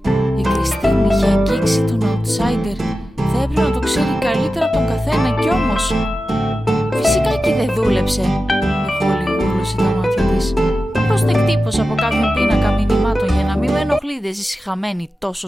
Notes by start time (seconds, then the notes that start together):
0.04 C2 C3 E3 G3 C4 E4 A4
0.44 C3 E3 G3 C4 E4 A4 C5
0.71 F3 D5
0.82 G1 C3 E3 G3 A3 C4 E4 G4 A4 E5
1.10 G3 E5
1.22 C3 E3 G3 C4 E4 A4 D5
1.48 E3 C5
1.61 A1 E3 A3 C4 E4 A4
2.01 E3 A3 C4 E4 A4
2.26 A3 C4 E4 B4
2.39 E1 E3 A3 C4 E4 A4
2.79 E3 A3 C4 E4 A4
3.17 C2 C3 E3 G3 C4 E4 A4
3.56 C3 E3 G3 C4 E4 A4
3.82 A3 C4 E4 G4 B4
3.95 G1 C3 E3 G3 C4 E4 A4 C5
4.22 C5
4.34 C3 E3 G3 C4 E4 A4
4.61 E5
4.73 A1 E3 A3 C4 E4 A4
5.12 E3 A3 C4 E4 A4 D5
5.37 A3 C4 E4 A4 D5
5.51 E1 E3 A3 C4 E4 A4 C5 E5
5.76 C5 E5
5.89 E3 A3 C4 E4 A4 E5
6.28 A1 D3 A3 C4 F#4 A4
6.67 D3 A3 C4 F#4 A4
6.92 A3 C4 D4 F#4 C5
7.05 B1 D3 A3 C4 F#4 A4 E5
7.31 D5
7.44 A1 D3 A3 C4 F#4 A4 D5
7.69 C5
7.83 G1 D3 G3 B3 D4 G4 B4
8.23 D3 G3 B3 D4 G4
8.49 G3 B3 D4 G4 G5
8.62 D2 D3 G3 B3 D4 G4 E5
8.89 D5
9.00 D3 G3 B3 D4 G4 A4
9.26 A3 C4 E4 A4 D5
9.39 A1 E3 G3 C4 E4 A4
9.78 E3 G3 C4 E4 A4
10.04 B4
10.17 E1 E3 G3 A3 C4 E4 G4 A4 C5
10.57 E3 G3 C4 E4 A4
10.95 A1 D3 A3 C4 F#4 A4 C5
11.20 A3 C4 D4 F#4
11.34 D3 A3 C4 F#4 A4 D5
11.73 D2 D3 A3 C4 F#4 A4
11.99 E5
12.11 D3 A3 C4 F#4 A4 D5
12.23 E5
12.37 G3 B3 D4 E4 D5
12.50 G1 D3 F3 B3 D4 G4 D5
12.89 D3 F3 B3 D4 G4 A4
13.15 B4
13.28 D2 D3 F3 B3 D4 G4 D5
13.54 G3 B3 D4 F4
13.68 D3 F3 B3 D4 G4
13.92 E5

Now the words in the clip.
Η Κριστίν είχε αγγίξει τον outsider. Θα έπρεπε να το ξέρει καλύτερα από τον καθένα κι όμως... Φυσικά και δεν δούλεψε. Η Χόλη γούρλωσε τα μάτια της. Απλώς το εκτύπωσα από κάποιον πίνακα μηνυμάτων για να μην με ενοχλείτε εσείς χαμένοι τόσο